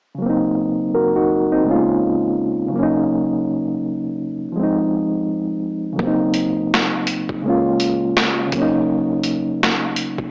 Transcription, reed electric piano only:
0.15 C#3 F#3
0.22 A#3 C4
0.29 D#4
0.94 F#4 A#4
1.16 D#4 F#4
1.52 C4 D#4
1.64 C#3 G#3 A3
1.69 C#4 F4
1.74 A#3
2.68 C#3 F#3
2.75 A#3 C#4
2.83 D#4
4.48 C#2 F3
4.56 G#3 C4
4.63 D#4
5.93 C#3 F#3
6.00 A#3 C4
6.07 D#4
7.42 C#3 G#3 A#3
7.48 C#4 F4
8.47 C#3 F#3
8.54 A#3 C#4
8.62 D#4
10.27 C#2

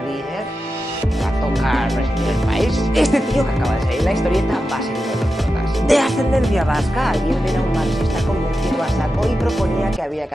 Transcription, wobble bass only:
1.03 A1
2.08 A1
2.60 A1
3.30 E1
3.47 A1
4.00 A1
5.39 A1
6.26 B1
6.61 E1
7.66 E1
8.18 E1
8.88 B1
9.06 E1
9.58 E1

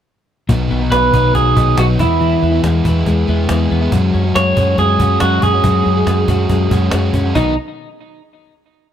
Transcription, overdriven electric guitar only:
0.49 B2 D#3 F#3 B3 D#4
0.81 F#3 B3 D#4
1.13 D#3 F#3 B3 D#4
1.55 D#3 F#3 B3 D#4
1.77 D#3 F#3 B3 D#4
1.98 E3 G#3 B3 E4
2.52 G#3 B3 E4
2.84 E3 G#3 B3 E4
3.27 E3 G#3 B3 E4
3.48 E3 G#3 B3 E4
3.81 G#3 B3 E4
3.92 F#3 G#3 C#4 F#4
4.24 G#3 C#4 F#4
4.56 F#3 G#3 C#4 F#4
4.99 F#3 G#3 C#4 F#4
5.20 F#3 G#3 C#4 F#4
5.53 G#3 C#4 F#4
5.64 F#3 G#3 C#4 F#4
5.96 G#3 C#4 F#4
6.28 F#3 G#3 C#4 F#4
6.70 F#3 G#3 C#4 F#4
6.92 F#3 G#3 C#4 F#4
7.24 G#3 C#4 F#4
7.35 B2 D#3 F#3 B3 D#4

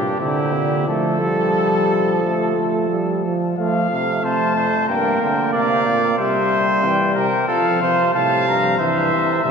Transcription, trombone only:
0.20 D3
0.87 A3
1.21 G3
2.22 A3
2.56 A3
2.90 G3
3.24 F3
3.58 A3
3.91 A3
4.89 A#3
6.18 G3
7.49 F3
8.14 C3
8.79 E3
9.44 C3

